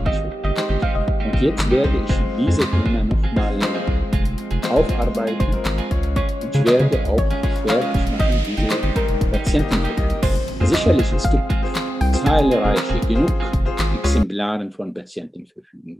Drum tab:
CC |----------------|----------------|----------------|----------------|
HH |----------------|----------------|xxxxxxxxxxxxxxxx|xxxxxxxxxxxxxxxx|
CP |----x-------x---|----x-------x---|----x-------x---|----x-------x---|
SD |----o-------o---|----o-------o---|----o-------o---|----o-------o---|
BD |o-----o-o-o---o-|o-----o-o-o---o-|o-----o---o---o-|o-----o-o-o---o-|

CC |----------------|x---------------|----------------|
HH |xxxxxxxxxxxxxxxx|xxx-x-x-x-x-x-o-|xxx-x-x-x-x-x-o-|
CP |----x-------x---|----x-------x---|----x-------x---|
SD |----o-------o---|----o-------o---|----o-------o---|
BD |o-----o-o-o---o-|o-----o-o-o-----|o-----o-o-o-----|